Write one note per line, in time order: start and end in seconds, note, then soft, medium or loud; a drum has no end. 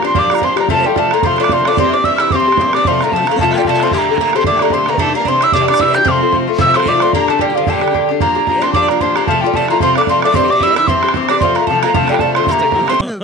0.02 0.14 F3 soft
0.02 0.15 C4 medium
0.02 0.15 D4 soft
0.02 0.15 G4 soft
0.02 0.15 C5 medium
0.02 0.20 C6 medium
0.02 bodhran medium
0.15 0.31 A#2 medium
0.15 0.30 F3 medium
0.15 0.30 D4 medium
0.15 0.29 G4 medium
0.15 0.30 D5 medium
0.15 bodhran medium
0.19 0.36 D6 loud
0.19 bodhran soft
0.30 0.41 F3 soft
0.30 0.42 A#3 medium
0.30 0.42 D4 soft
0.30 0.42 G4 soft
0.30 0.44 A#4 medium
0.30 bodhran medium
0.34 0.46 A#5 medium
0.34 bodhran medium
0.41 0.57 A#2 medium
0.41 0.57 F3 medium
0.41 0.56 C4 medium
0.41 0.56 D4 medium
0.41 0.55 G4 medium
0.41 0.61 C5 medium
0.41 0.59 C6 medium
0.41 bodhran medium
0.56 0.68 F3 soft
0.56 0.70 A#3 medium
0.56 0.69 D4 soft
0.56 0.69 G4 medium
0.56 0.72 A#4 medium
0.56 0.70 A#5 medium
0.56 bodhran medium
0.68 0.85 C3 medium
0.68 0.85 F3 medium
0.68 0.85 A3 medium
0.68 0.84 A3 medium
0.68 0.84 F4 medium
0.68 0.87 A4 medium
0.68 0.88 A5 medium
0.68 bodhran medium
0.84 0.96 F3 soft
0.84 0.96 G3 medium
0.84 0.97 A3 soft
0.84 0.97 F4 medium
0.84 0.99 G4 medium
0.84 1.01 G5 medium
0.96 1.12 C3 soft
0.96 1.12 F3 medium
0.96 1.11 A3 medium
0.96 1.12 A3 medium
0.96 1.11 F4 medium
0.96 1.15 A4 medium
0.96 1.15 A5 medium
0.96 bodhran medium
1.11 1.24 F3 soft
1.11 1.24 A3 medium
1.11 1.23 A#3 medium
1.11 1.24 F4 soft
1.11 1.23 A#4 medium
1.11 1.28 A#5 medium
1.11 bodhran medium
1.23 1.39 C3 medium
1.23 1.40 F3 medium
1.23 1.39 A3 medium
1.23 1.34 C4 medium
1.23 1.38 F4 medium
1.23 1.43 C5 medium
1.23 1.45 C6 medium
1.23 bodhran medium
1.30 bodhran soft
1.36 1.51 D4 medium
1.36 1.40 E4 medium
1.36 1.51 F4 medium
1.36 bodhran medium
1.40 1.50 F3 soft
1.40 1.50 A3 soft
1.40 1.54 D5 medium
1.40 1.55 D6 medium
1.44 bodhran medium
1.49 1.66 C3 medium
1.49 1.66 F3 medium
1.49 1.66 A3 medium
1.49 1.67 C4 medium
1.49 1.65 F4 medium
1.49 1.67 C5 medium
1.49 bodhran medium
1.53 1.70 C6 medium
1.65 1.78 F3 soft
1.65 1.78 A3 medium
1.65 1.78 D4 medium
1.65 1.78 F4 medium
1.65 1.82 D5 medium
1.65 1.79 D6 medium
1.65 bodhran medium
1.77 1.93 G2 medium
1.77 1.93 E3 medium
1.77 1.92 C4 medium
1.77 1.91 G4 medium
1.77 1.95 C5 medium
1.77 1.95 C6 loud
1.77 bodhran medium
1.92 2.06 E3 soft
1.92 2.05 C4 soft
1.92 2.04 D4 medium
1.92 2.04 G4 medium
1.92 2.06 D5 medium
1.92 2.06 D6 medium
2.04 2.21 G2 medium
2.04 2.21 E3 soft
2.04 2.21 C4 medium
2.04 2.18 E4 medium
2.04 2.31 E5 medium
2.04 2.16 E6 medium
2.04 bodhran medium
2.08 2.20 G4 medium
2.16 2.31 E4 medium
2.16 2.22 F6 medium
2.16 bodhran medium
2.21 2.33 E3 soft
2.21 2.33 C4 soft
2.21 2.32 G4 medium
2.21 2.34 E6 loud
2.30 2.48 G2 medium
2.30 2.48 E3 medium
2.30 2.60 C4 medium
2.30 2.47 C4 medium
2.30 2.71 C5 medium
2.30 2.37 D6 medium
2.30 bodhran medium
2.35 2.46 G4 medium
2.35 2.76 C6 loud
2.39 bodhran soft
2.47 2.58 E3 soft
2.47 2.59 C4 soft
2.47 2.59 G4 medium
2.52 bodhran medium
2.57 2.74 G2 medium
2.57 2.74 E3 medium
2.57 2.74 C4 medium
2.57 2.73 G4 medium
2.57 bodhran medium
2.73 2.87 E3 soft
2.73 2.87 C4 medium
2.73 2.87 D4 medium
2.73 2.86 G4 medium
2.73 2.88 D5 medium
2.73 2.89 D6 loud
2.73 bodhran medium
2.85 3.01 C3 medium
2.85 3.02 F3 medium
2.85 3.02 A3 medium
2.85 3.01 C4 medium
2.85 3.01 F4 medium
2.85 3.00 C5 medium
2.85 3.05 C6 medium
2.85 bodhran medium
3.01 3.14 F3 soft
3.01 3.14 A3 soft
3.01 3.13 A#3 medium
3.01 3.13 F4 medium
3.01 3.16 A#4 medium
3.01 3.14 A#5 medium
3.01 bodhran medium
3.12 3.28 C3 soft
3.12 3.29 F3 medium
3.12 3.29 A3 medium
3.12 3.28 F4 medium
3.12 3.29 A4 medium
3.12 3.30 A5 medium
3.12 bodhran medium
3.16 3.30 A3 medium
3.27 3.40 F3 soft
3.27 3.40 A3 medium
3.27 3.40 F4 medium
3.27 3.40 A#4 medium
3.27 3.40 A#5 medium
3.27 bodhran medium
3.31 3.41 A#3 medium
3.39 3.55 C3 medium
3.39 3.55 F3 medium
3.39 3.55 A3 medium
3.39 3.54 F4 medium
3.39 3.58 A4 medium
3.39 3.54 A5 loud
3.39 bodhran medium
3.43 3.55 A3 medium
3.43 bodhran soft
3.53 3.67 F4 medium
3.53 3.68 G4 medium
3.53 3.66 G5 medium
3.53 bodhran medium
3.57 3.66 F3 soft
3.57 3.67 G3 medium
3.57 3.67 A3 soft
3.65 3.81 C3 medium
3.65 3.82 F3 medium
3.65 3.82 A3 medium
3.65 3.95 A4 medium
3.65 3.85 A5 medium
3.65 bodhran medium
3.69 3.82 A3 medium
3.69 3.81 F4 medium
3.80 3.93 A3 soft
3.80 3.94 C4 medium
3.80 3.93 F4 soft
3.80 3.94 C6 medium
3.80 bodhran medium
3.84 3.94 F3 soft
3.91 4.08 A#2 medium
3.91 4.09 D3 medium
3.91 4.09 A3 medium
3.91 4.19 A#3 medium
3.91 4.07 G4 medium
3.91 4.37 A#4 medium
3.91 3.99 C6 medium
3.91 bodhran medium
3.98 4.38 A#5 medium
4.08 4.19 D3 soft
4.08 4.20 A3 soft
4.08 4.20 G4 medium
4.18 4.35 A#2 soft
4.18 4.35 D3 medium
4.18 4.34 A3 medium
4.18 4.35 A#3 medium
4.18 bodhran medium
4.22 4.33 G4 medium
4.33 4.45 D3 soft
4.33 4.46 A3 soft
4.33 4.46 C4 medium
4.33 4.47 G4 soft
4.33 4.47 C5 medium
4.33 4.46 C6 medium
4.33 bodhran medium
4.44 4.62 A#2 medium
4.44 4.62 D3 medium
4.44 4.61 A3 medium
4.44 4.61 D4 medium
4.44 4.60 G4 medium
4.44 4.62 D5 medium
4.44 4.64 D6 medium
4.44 bodhran medium
4.52 bodhran soft
4.59 4.72 A3 soft
4.59 4.73 A#3 medium
4.59 4.73 G4 medium
4.59 4.72 A#4 medium
4.59 4.75 A#5 medium
4.59 bodhran medium
4.64 4.72 D3 soft
4.64 bodhran medium
4.70 4.88 A#2 medium
4.70 4.88 D3 medium
4.70 4.87 A3 medium
4.70 4.88 C4 medium
4.70 4.91 C5 medium
4.70 4.74 D5 medium
4.70 4.91 C6 medium
4.70 bodhran medium
4.74 4.86 G4 medium
4.86 4.99 D3 soft
4.86 4.99 A3 medium
4.86 4.99 A#3 medium
4.86 4.99 G4 medium
4.86 5.01 A#4 medium
4.86 5.03 A#5 medium
4.86 bodhran medium
4.98 5.15 C3 medium
4.98 5.15 E3 medium
4.98 5.14 A3 medium
4.98 5.15 D4 medium
4.98 5.13 G4 medium
4.98 5.15 A4 medium
4.98 bodhran medium
5.02 5.15 A5 medium
5.14 5.27 E3 soft
5.14 5.23 A#3 medium
5.14 5.28 D4 medium
5.14 5.27 G4 soft
5.14 5.27 A#4 medium
5.14 5.30 A#5 medium
5.25 5.42 C3 medium
5.25 5.43 E3 medium
5.25 5.43 C4 medium
5.25 5.28 D4 medium
5.25 5.45 C5 medium
5.25 5.45 C6 loud
5.25 bodhran medium
5.29 5.42 D4 medium
5.29 5.41 G4 medium
5.41 5.53 E3 soft
5.41 5.54 D4 medium
5.41 5.53 E4 medium
5.41 5.54 G4 soft
5.41 5.54 E5 medium
5.41 5.55 E6 loud
5.41 bodhran medium
5.52 5.69 C3 medium
5.52 5.69 E3 medium
5.52 5.67 D4 medium
5.52 5.69 D4 medium
5.52 5.68 G4 medium
5.52 5.67 D5 medium
5.52 5.69 D6 loud
5.52 bodhran medium
5.61 bodhran soft
5.68 5.80 E3 soft
5.68 5.79 D4 medium
5.68 5.80 D4 soft
5.68 5.81 G4 medium
5.68 5.82 D5 medium
5.68 5.83 D6 medium
5.68 bodhran medium
5.74 bodhran medium
5.79 5.95 C3 medium
5.79 5.96 E3 medium
5.79 5.95 D4 medium
5.79 5.94 E4 medium
5.79 5.94 G4 medium
5.79 5.95 E5 medium
5.79 5.96 E6 loud
5.79 bodhran medium
5.93 6.06 E3 medium
5.93 6.07 D4 soft
5.93 6.07 G4 medium
5.93 6.07 G4 soft
5.93 6.09 G5 medium
5.93 6.10 G6 medium
5.93 bodhran medium
6.05 6.22 C3 medium
6.05 6.22 F3 medium
6.05 6.21 A3 medium
6.05 6.45 C4 medium
6.05 6.19 F4 medium
6.05 6.50 C5 medium
6.05 6.12 D6 medium
6.05 bodhran medium
6.11 6.37 C6 loud
6.21 6.32 F3 soft
6.21 6.33 A3 soft
6.21 6.33 F4 medium
6.32 6.48 C3 medium
6.32 6.48 F3 medium
6.32 6.48 A3 medium
6.32 6.46 F4 medium
6.32 bodhran medium
6.47 6.58 F3 soft
6.47 6.58 A3 medium
6.47 6.59 F4 medium
6.58 6.75 C3 medium
6.58 6.75 F3 medium
6.58 6.75 A3 medium
6.58 6.74 E4 medium
6.58 6.74 F4 medium
6.58 6.78 E5 medium
6.58 6.78 E6 loud
6.58 bodhran medium
6.67 bodhran soft
6.74 6.86 F3 soft
6.74 6.86 A3 soft
6.74 6.86 C4 medium
6.74 6.87 F4 medium
6.74 6.90 C5 medium
6.74 6.90 C6 loud
6.74 bodhran medium
6.80 bodhran medium
6.86 7.02 C3 medium
6.86 7.02 F3 medium
6.86 7.02 A3 medium
6.86 7.02 D4 medium
6.86 7.00 F4 medium
6.86 7.13 D5 medium
6.86 7.04 D6 loud
6.86 bodhran medium
7.00 7.15 A3 soft
7.00 7.14 C4 medium
7.00 7.14 F4 medium
7.00 7.14 C6 medium
7.00 bodhran medium
7.04 7.14 F3 soft
7.13 7.29 A#2 medium
7.13 7.30 D3 medium
7.13 7.30 A#3 medium
7.13 7.30 D4 medium
7.13 7.29 G4 medium
7.13 7.30 A#4 loud
7.13 7.28 A#5 medium
7.13 bodhran medium
7.28 7.40 D3 soft
7.28 7.42 A3 medium
7.28 7.41 D4 soft
7.28 7.41 G4 medium
7.28 7.42 A4 medium
7.28 7.43 A5 medium
7.28 bodhran medium
7.39 7.56 A#2 soft
7.39 7.56 D3 medium
7.39 7.55 G3 medium
7.39 7.56 D4 medium
7.39 7.59 G4 medium
7.39 7.54 G4 medium
7.39 7.52 G5 medium
7.39 bodhran medium
7.52 7.67 G4 medium
7.52 7.71 F5 medium
7.52 7.57 G5 medium
7.57 7.67 D3 soft
7.57 7.68 F3 medium
7.57 7.67 D4 soft
7.57 7.68 F4 medium
7.67 7.83 A#2 medium
7.67 7.83 D3 medium
7.67 8.08 G3 medium
7.67 7.82 D4 medium
7.67 7.80 G4 medium
7.67 8.08 G4 medium
7.67 7.74 A5 medium
7.67 bodhran medium
7.73 8.11 G5 medium
7.73 bodhran soft
7.81 7.93 D3 soft
7.81 7.93 D4 soft
7.81 7.94 G4 soft
7.81 bodhran medium
7.88 bodhran medium
7.93 8.09 A#2 medium
7.93 8.10 D3 medium
7.93 8.09 D4 medium
7.93 8.08 G4 medium
7.93 bodhran medium
8.09 8.21 D3 medium
8.09 8.20 D4 soft
8.09 8.20 G4 medium
8.20 8.36 A#2 medium
8.20 8.36 F3 medium
8.20 8.60 A#3 medium
8.20 8.35 D4 medium
8.20 8.35 G4 medium
8.20 8.46 A#4 medium
8.20 8.65 A#5 loud
8.20 bodhran medium
8.36 8.47 F3 soft
8.36 8.48 D4 soft
8.36 8.48 G4 medium
8.47 8.63 A#2 medium
8.47 8.63 F3 soft
8.47 8.62 D4 medium
8.47 8.61 G4 medium
8.47 8.66 A#4 medium
8.47 bodhran medium
8.62 8.74 F3 soft
8.62 8.73 C4 medium
8.62 8.74 D4 soft
8.62 8.74 G4 medium
8.62 8.76 C5 medium
8.62 8.73 C6 medium
8.62 bodhran medium
8.73 8.90 A#2 medium
8.73 8.90 F3 medium
8.73 8.89 D4 medium
8.73 8.88 G4 medium
8.73 8.91 D5 medium
8.73 8.91 D6 loud
8.73 bodhran medium
8.82 bodhran soft
8.88 9.00 F3 soft
8.88 9.01 A#3 medium
8.88 9.01 D4 soft
8.88 9.01 G4 soft
8.88 9.03 A#4 medium
8.88 9.03 A#5 medium
8.88 bodhran medium
9.00 9.16 A#2 medium
9.00 9.16 F3 medium
9.00 9.15 C4 medium
9.00 9.16 D4 medium
9.00 9.15 G4 medium
9.00 9.29 C5 medium
9.00 9.17 C6 medium
9.00 bodhran medium
9.16 9.27 F3 medium
9.16 9.27 A#3 medium
9.16 9.28 D4 soft
9.16 9.28 G4 medium
9.16 9.26 A#5 medium
9.16 bodhran medium
9.26 9.43 C3 medium
9.26 9.43 F3 medium
9.26 9.43 A3 medium
9.26 9.43 F4 medium
9.26 9.44 A4 medium
9.26 9.43 A5 medium
9.26 bodhran medium
9.31 9.45 A3 medium
9.41 9.55 A3 soft
9.41 9.55 F4 medium
9.41 9.56 G4 medium
9.41 9.57 G5 medium
9.46 9.54 F3 soft
9.46 9.56 G3 medium
9.54 9.70 C3 medium
9.54 9.70 F3 soft
9.54 9.70 A3 medium
9.54 9.69 F4 medium
9.54 9.85 A4 medium
9.54 9.70 A5 medium
9.54 bodhran medium
9.68 9.80 F3 soft
9.68 9.81 A3 soft
9.68 9.81 A#3 medium
9.68 9.81 F4 medium
9.68 9.81 A#5 medium
9.68 bodhran medium
9.80 9.96 C3 medium
9.80 9.96 F3 medium
9.80 9.97 A3 medium
9.80 9.96 C4 medium
9.80 9.95 F4 loud
9.80 9.98 C5 medium
9.80 9.96 C6 loud
9.80 bodhran medium
9.89 bodhran soft
9.96 10.08 F3 soft
9.96 10.09 A3 medium
9.96 10.09 D4 medium
9.96 10.08 F4 medium
9.96 10.08 D5 medium
9.96 10.02 D6 medium
9.96 bodhran medium
10.01 bodhran medium
10.07 10.23 C3 medium
10.07 10.24 F3 medium
10.07 10.23 A3 medium
10.07 10.23 C4 medium
10.07 10.22 F4 medium
10.07 10.22 C5 medium
10.07 10.23 C6 medium
10.07 bodhran medium
10.22 10.34 F3 soft
10.22 10.35 A3 medium
10.22 10.36 D4 medium
10.22 10.35 F4 medium
10.22 10.37 D5 medium
10.22 10.36 D6 medium
10.22 bodhran medium
10.34 10.49 G2 medium
10.34 10.50 E3 medium
10.34 10.49 C4 medium
10.34 10.50 C4 medium
10.34 10.48 G4 medium
10.34 10.52 C5 medium
10.34 10.52 C6 medium
10.34 bodhran medium
10.49 10.59 E3 soft
10.49 10.60 C4 medium
10.49 10.62 D4 medium
10.49 10.61 G4 medium
10.49 10.61 D5 medium
10.49 10.65 D6 medium
10.59 10.75 G2 medium
10.59 10.76 E3 medium
10.59 10.76 C4 medium
10.59 10.75 E4 medium
10.59 10.75 G4 medium
10.59 10.75 E5 medium
10.59 10.77 E6 medium
10.59 bodhran medium
10.76 10.87 E3 soft
10.76 10.87 C4 soft
10.76 10.87 E4 medium
10.76 10.88 G4 soft
10.76 10.89 E5 medium
10.76 10.89 E6 medium
10.76 bodhran medium
10.87 11.03 G2 medium
10.87 11.03 E3 medium
10.87 11.03 C4 medium
10.87 11.31 C4 medium
10.87 11.03 G4 medium
10.87 11.30 C5 medium
10.87 11.11 C6 loud
10.87 bodhran medium
10.96 bodhran soft
11.03 11.14 E3 soft
11.03 11.15 C4 soft
11.03 11.15 G4 medium
11.03 bodhran medium
11.09 bodhran medium
11.14 11.30 G2 medium
11.14 11.30 E3 medium
11.14 11.31 C4 medium
11.14 11.29 G4 medium
11.14 bodhran medium
11.29 11.42 C4 medium
11.29 11.40 D4 medium
11.29 11.42 G4 medium
11.29 11.43 D5 medium
11.29 11.39 D6 medium
11.29 bodhran medium
11.33 11.42 E3 soft
11.40 11.57 C3 medium
11.40 11.57 F3 medium
11.40 11.57 A3 medium
11.40 11.55 C4 medium
11.40 11.59 C5 medium
11.40 11.57 C6 medium
11.40 bodhran medium
11.44 11.56 F4 medium
11.55 11.66 A#3 medium
11.55 11.68 F4 medium
11.55 11.68 A#4 medium
11.55 11.68 A#5 medium
11.55 bodhran medium
11.59 11.69 F3 soft
11.59 11.69 A3 soft
11.67 11.83 C3 medium
11.67 11.84 F3 medium
11.67 11.81 A3 medium
11.67 11.83 A3 medium
11.67 11.85 A4 medium
11.67 11.82 A5 medium
11.67 bodhran medium
11.72 11.82 F4 medium
11.82 11.93 F3 soft
11.82 11.94 A3 soft
11.82 11.93 A#3 medium
11.82 11.95 F4 soft
11.82 11.94 A#4 medium
11.82 11.95 A#5 medium
11.82 bodhran medium
11.93 12.09 C3 medium
11.93 12.09 F3 medium
11.93 12.08 A3 medium
11.93 12.10 A3 medium
11.93 12.09 F4 medium
11.93 12.11 A4 medium
11.93 12.09 A5 medium
11.93 bodhran medium
12.02 bodhran soft
12.08 12.20 G3 medium
12.08 12.21 A3 soft
12.08 12.21 F4 medium
12.08 12.21 G4 medium
12.08 12.21 G5 medium
12.08 bodhran medium
12.12 12.21 F3 soft
12.12 bodhran medium
12.19 12.36 C3 medium
12.19 12.36 F3 medium
12.19 12.35 A3 medium
12.19 12.37 A3 medium
12.19 12.39 A4 medium
12.19 12.34 A5 medium
12.19 bodhran medium
12.23 12.35 F4 medium
12.34 12.48 A3 soft
12.34 12.48 C4 medium
12.34 12.48 F4 medium
12.34 12.50 C5 medium
12.34 12.47 C6 medium
12.34 bodhran medium
12.38 12.48 F3 soft
12.47 12.63 A#2 medium
12.47 12.63 D3 medium
12.47 12.62 A3 medium
12.47 12.87 A#3 medium
12.47 12.61 G4 medium
12.47 12.92 A#4 medium
12.47 12.53 C6 loud
12.47 bodhran medium
12.52 12.90 A#5 loud
12.62 12.73 D3 soft
12.62 12.74 A3 soft
12.62 12.74 G4 soft
12.72 12.89 A#2 medium
12.72 12.89 D3 soft
12.72 12.89 A3 medium
12.72 bodhran medium
12.76 12.87 G4 medium
12.88 13.01 D3 soft
12.88 13.01 A3 soft
12.88 13.01 C4 medium
12.88 13.00 G4 medium
12.88 13.01 C5 medium
12.88 13.01 C6 loud
12.88 bodhran medium